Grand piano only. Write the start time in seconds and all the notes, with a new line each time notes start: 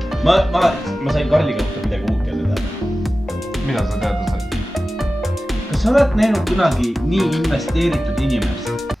Already playing: C5
0.11 D5
0.60 C5
0.84 A#4
1.09 D5
1.33 D5
3.28 C5
3.77 D#5
4.02 F5
4.75 D#5
4.99 D5
5.23 C5
7.19 A#4
7.68 C5
7.92 D5
8.65 A#4
8.90 D5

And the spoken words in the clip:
ma, ma, ma sain Karli kohta midagi uut jälle teada. mida sa teada said? kas sa oled näinud kunagi nii investeeritud inimest,